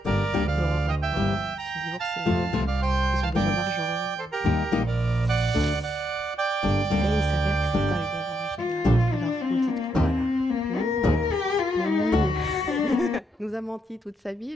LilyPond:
<<
  \new Staff \with { instrumentName = "Bandoneon" } { \time 4/4 \key g \minor \tempo 4 = 110 <bes' d''>8. <d'' f''>8. <ees'' g''>16 <e'' g''>4 <g'' bes''>8. <f'' a''>8~ | <f'' a''>8. <d'' f''>16 <c'' g''>8. <f'' a''>16 <d'' g''>4. <a' c''>16 <g' bes'>16~ | <g' bes'>8. <bes' d''>8. <d'' fis''>4 <d'' fis''>4 <d'' g''>8~ | <d'' g''>2.~ <d'' g''>8 r8 |
\key bes \major r1 | r1 | }
  \new Staff \with { instrumentName = "Cello" } { \time 4/4 \key g \minor r1 | r1 | r1 | r2. r8 f'8~ |
\key bes \major f'8 d'8 c'8 bes8 c'4 bes8 bes'8~ | bes'8 g'8 f'8 ees'8 fis'4 d'8 bes8 | }
  \new Staff \with { instrumentName = "Nylon-string guitar" } { \time 4/4 \key g \minor <d g bes d' g'>8 <d g bes d' g'>8 r4 <c g bes e' g'>8 r4. | <c f a c' f'>8 <c f a c' f'>8 r4 <d g bes d' g'>8 r4. | <ees g bes ees' g'>8 <ees g bes ees' g'>8 r4 <d a d' fis'>8 r4. | <d g bes d' g'>8 <d g bes d' g'>8 r4 <d g bes d' g'>8 r4. |
\key bes \major <d g d' g'>8 r4. <ees bes ees' g'>8 r4. | <ees bes c' aes'>8 r4. <d a d' fis'>8 r4. | }
  \new Staff \with { instrumentName = "Double bass" } { \clef bass \time 4/4 \key g \minor g,,8 d,4. g,,8 r4. | f,8 c,4. g,,8 r4. | ees,8 bes,,4. d,8 r4. | g,,8 d,4. g,,8 r4. |
\key bes \major bes,,8 r4. ees,8 r4. | ees,8 r4. d,8 r4. | }
>>